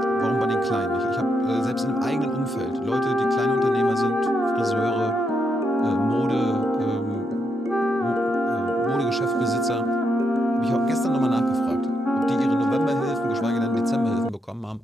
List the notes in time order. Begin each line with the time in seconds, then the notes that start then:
Already playing: G4
0.02 A#4
0.20 C#4
0.53 A#4
0.70 C#4 F4
0.88 F4
1.04 F4
1.20 A#3 C4
1.54 F4
1.71 A#3 C4
1.90 C#4
2.05 G4
2.21 C4
2.56 F4
2.73 C4
2.91 G4
3.06 F4
3.24 A#3
3.58 F4
3.76 A#3
4.09 A#4
4.26 C#4 F4
4.60 A#4
4.77 C#4
5.11 F4
5.29 A#3 D#4
5.57 D#4
5.62 C#4 G4
5.79 A#3
6.13 A#4
6.29 C4 D#4
6.63 A#4
6.80 C#4
7.14 F4
7.31 A#3
7.66 F4 G4
7.82 A#3
8.03 F4
8.17 A#4
8.34 C#4
8.68 A#4
8.84 C#4 G4
9.02 F4
9.19 F4
9.35 A#3 C4
9.69 F4
9.85 A#3 F4
10.04 A#3
10.20 G4
10.36 C4
10.71 F4
10.87 C4
11.04 C4
11.21 F4
11.37 A#3
11.71 F4
11.89 A#3
12.05 C#4
12.22 A#4
12.39 C#4
12.73 A#4
12.90 C#4
13.01 G4
13.07 F4
13.24 F4
13.41 A#3
13.74 F4
13.92 A#3
14.25 A#4